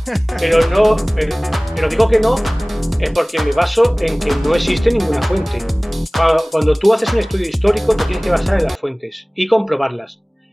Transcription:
0.06 closed hi-hat, shaker
0.15 kick, closed hi-hat, shaker
0.29 D2, closed hi-hat, shaker
0.39 open hi-hat
0.52 E1, closed hi-hat, shaker
0.61 kick, clap, closed hi-hat, shaker
0.75 clap, closed hi-hat, shaker
0.85 E1, open hi-hat
0.98 closed hi-hat, shaker
1.08 E1, kick, closed hi-hat, shaker
1.21 closed hi-hat, shaker
1.31 D2, open hi-hat
1.44 shaker
1.54 E2, kick, clap, closed hi-hat, shaker
1.67 closed hi-hat, shaker
1.77 kick, open hi-hat
1.90 F#1, closed hi-hat, shaker
2.00 kick, closed hi-hat, shaker
2.13 E1, closed hi-hat, shaker
2.23 open hi-hat
2.37 E1, closed hi-hat, shaker
2.46 kick, clap, closed hi-hat, shaker
2.60 closed hi-hat, shaker
2.69 E1, open hi-hat
2.83 closed hi-hat, shaker
2.92 E1, kick, closed hi-hat, shaker
3.06 closed hi-hat, shaker
3.15 open hi-hat
3.29 closed hi-hat, shaker
3.38 kick, clap, closed hi-hat, shaker
3.52 closed hi-hat, shaker
3.61 kick, open hi-hat
3.75 closed hi-hat, shaker
3.85 E1, kick, closed hi-hat, shaker
3.98 closed hi-hat, shaker
4.08 open hi-hat
4.21 E1, closed hi-hat, shaker
4.30 kick, snare, clap, closed hi-hat, shaker
4.44 snare, closed hi-hat, shaker
4.54 E1, open hi-hat
4.67 E1, snare, closed hi-hat, shaker
4.77 E1, kick, closed hi-hat, shaker
4.90 closed hi-hat, shaker
5.00 D2, open hi-hat
5.14 shaker
5.23 E2, kick, clap, closed hi-hat, shaker
5.37 closed hi-hat, shaker
5.46 kick, open hi-hat
5.60 F#1, closed hi-hat, shaker
5.69 kick, closed hi-hat, shaker
5.83 E1, closed hi-hat, shaker
5.92 open hi-hat
6.06 closed hi-hat, shaker
6.15 kick, clap, closed hi-hat, shaker
6.29 closed hi-hat, shaker
6.38 open hi-hat
6.52 closed hi-hat, shaker
6.62 kick, closed hi-hat, shaker
6.75 closed hi-hat, shaker
6.85 open hi-hat
6.98 shaker
7.07 kick, clap, closed hi-hat, shaker
7.21 closed hi-hat, shaker
7.31 kick, open hi-hat
7.44 closed hi-hat, shaker
7.54 kick, closed hi-hat, shaker
7.67 D2, closed hi-hat, shaker
7.77 open hi-hat
7.90 E1, closed hi-hat, shaker
8.00 kick, clap, closed hi-hat, shaker
8.13 clap, closed hi-hat, shaker
8.23 E1, open hi-hat
8.37 closed hi-hat, shaker
8.46 E1, kick, closed hi-hat, shaker
8.60 closed hi-hat, shaker
8.69 D2, open hi-hat

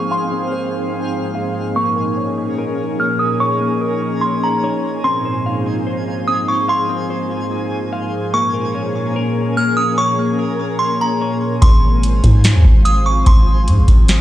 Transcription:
Already playing: G#2 F3 A#3 C4 D#4 G#4 C5 F5 C#6
0.11 F5 C6
0.32 C4
0.53 C5
1.35 F5
1.76 A#2 A#3 C#4 A#4 G#5 C#6
1.96 A#4
2.17 C#5
2.58 A#4
2.99 A#3 F6
3.19 D#6
3.40 C#5 C#6
3.61 A#3
3.81 A#4
4.21 C6
4.44 A#5
4.64 C#5
5.04 G#2 A#3 C4 F4 C5 C6
5.25 C5
5.46 F5
5.87 C5
6.28 C4 D#6
6.48 C#6
6.68 F5 C6
6.89 C4
7.10 C5
7.93 F5
8.33 A#2 F3 A#3 C#4 G#4 A#4 C#6
8.54 A#4
8.75 C#5
9.16 A#4
9.57 A#3 F6
9.77 D#6
9.98 C#5 C#6
10.18 A#3
10.39 A#4
10.79 C6
11.01 A#5
11.21 C#5
11.62 G#1 F3 G#3 C4 F4 C5 G#5 C6, kick, closed hi-hat
12.03 closed hi-hat
12.24 G#2, kick, closed hi-hat
12.44 snare, closed hi-hat
12.55 D#2
12.65 G#1, kick
12.85 D#6, closed hi-hat
13.06 C#6
13.26 G#1 C6, kick, closed hi-hat
13.68 G#2, closed hi-hat
13.78 G#1
13.88 G#1, kick, closed hi-hat
14.08 snare, closed hi-hat

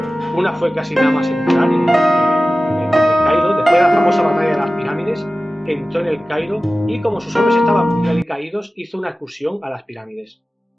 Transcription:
Already playing: A#3 A#4
0.00 G#1
0.96 C4 C5
1.47 F3 A#3 C4
1.88 F5
1.94 D#4 D#5
2.45 G#1
2.70 G#2
2.93 D#2 D#4 D#5
3.19 D#2
3.66 G1 F4 F5
3.92 G#1 G3 G#3 D#4
6.38 G#1
6.63 G#2
6.88 G#1
7.12 G#1
7.35 A#3 A#4
7.61 A1
7.86 A#1

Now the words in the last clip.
Una fue casi nada más entrar en, en el Cairo. Después de la famosa batalla de las pirámides entró en el Cairo y como sus hombres estaban muy alicaídos hizo una excursión a las pirámides